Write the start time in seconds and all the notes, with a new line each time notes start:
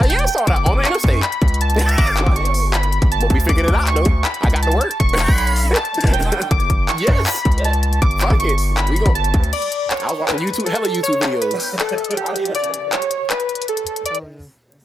0.00 E1, kick, closed hi-hat
0.09 G5, closed hi-hat
0.19 closed hi-hat
0.28 closed hi-hat
0.38 closed hi-hat
0.47 F#1 D6, kick, closed hi-hat
0.56 closed hi-hat
0.66 F#1, kick, closed hi-hat
0.85 C#6, clap, closed hi-hat
0.94 closed hi-hat
1.03 F#2, kick, closed hi-hat
1.23 B5, clap, closed hi-hat
1.32 closed hi-hat
1.42 C#2, kick, closed hi-hat
1.48 closed hi-hat
1.54 closed hi-hat
1.61 A5, closed hi-hat
1.70 closed hi-hat
1.79 closed hi-hat
1.89 closed hi-hat
1.98 G1 D6, kick, closed hi-hat
2.07 closed hi-hat
2.17 clap, closed hi-hat
2.26 G1, kick
2.36 C#6, closed hi-hat
2.45 closed hi-hat
2.54 open hi-hat
2.73 B5, clap, closed hi-hat
2.83 closed hi-hat
2.92 closed hi-hat
3.02 G1, kick, closed hi-hat
3.12 A5, closed hi-hat
3.21 closed hi-hat
3.30 D2, kick, closed hi-hat
3.40 closed hi-hat
3.49 D2 D6, kick, closed hi-hat
3.58 closed hi-hat
3.68 D2, kick, closed hi-hat
3.87 C#6, clap, closed hi-hat
3.96 closed hi-hat
4.05 D2, kick, closed hi-hat
4.24 B5, clap, closed hi-hat
4.34 closed hi-hat
4.43 C#2, kick, closed hi-hat
4.50 closed hi-hat
4.56 closed hi-hat
4.62 A5, closed hi-hat
4.72 closed hi-hat
4.81 closed hi-hat
4.91 closed hi-hat
5.00 E1 C#6, kick, closed hi-hat
5.09 closed hi-hat
5.19 clap, closed hi-hat
5.28 B1, kick
5.38 B5, closed hi-hat
5.47 closed hi-hat
5.56 open hi-hat
5.75 A5, clap, closed hi-hat
5.85 closed hi-hat
5.94 closed hi-hat
6.01 E1, kick, closed hi-hat
6.07 closed hi-hat
6.13 G5, closed hi-hat
6.22 closed hi-hat
6.32 closed hi-hat
6.42 closed hi-hat
6.51 F#1 D6, kick, closed hi-hat
6.60 closed hi-hat
6.70 F#1, kick, closed hi-hat
6.89 C#6, clap, closed hi-hat
6.98 closed hi-hat
7.07 F#2, kick, closed hi-hat
7.26 B5, clap, closed hi-hat
7.36 closed hi-hat
7.45 C#2, kick, closed hi-hat
7.52 closed hi-hat
7.58 closed hi-hat
7.64 A5, closed hi-hat
7.73 closed hi-hat
7.83 closed hi-hat
7.93 closed hi-hat
8.02 G1 D6, kick, closed hi-hat
8.11 closed hi-hat
8.21 clap, closed hi-hat
8.30 G1, kick
8.40 C#6, closed hi-hat
8.49 closed hi-hat
8.58 open hi-hat
8.77 B5, clap, closed hi-hat
8.87 closed hi-hat
8.96 closed hi-hat
9.06 G1, kick, closed hi-hat
9.15 A5, closed hi-hat
9.24 closed hi-hat
9.34 D2, kick, closed hi-hat
9.44 closed hi-hat
9.53 D5, closed hi-hat, crash
9.62 closed hi-hat
9.72 closed hi-hat
9.91 C#5, clap, closed hi-hat
10.00 closed hi-hat
10.09 closed hi-hat
10.28 B4, clap, closed hi-hat
10.38 closed hi-hat
10.47 closed hi-hat
10.54 closed hi-hat
10.60 closed hi-hat
10.66 A4, closed hi-hat
10.75 closed hi-hat
10.85 closed hi-hat
10.95 closed hi-hat
11.03 C#5, closed hi-hat
11.13 closed hi-hat
11.23 clap, closed hi-hat
11.41 B4, closed hi-hat
11.51 closed hi-hat
11.60 open hi-hat
11.79 A4, clap, closed hi-hat
11.89 closed hi-hat
11.98 closed hi-hat
12.04 closed hi-hat
12.11 closed hi-hat
12.17 G4, closed hi-hat
12.26 closed hi-hat
12.36 closed hi-hat
12.45 closed hi-hat
12.55 D5, closed hi-hat
12.64 closed hi-hat
12.74 closed hi-hat
12.92 C#5, clap, closed hi-hat
13.02 closed hi-hat
13.11 closed hi-hat
13.30 B4, clap, closed hi-hat
13.40 closed hi-hat
13.49 closed hi-hat
13.55 closed hi-hat
13.62 closed hi-hat
13.68 A4, closed hi-hat
13.77 closed hi-hat
13.87 closed hi-hat
13.96 closed hi-hat
14.06 D5, closed hi-hat
14.15 closed hi-hat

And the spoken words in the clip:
Uh, yeah, I stalled out on the interstate." Oh. But we figured it out though. I got to work. Yes, Bet. fuck it. We go. You're the man. I was watching YouTube, hella YouTube videos. I'll give it to you. Yeah. oh no.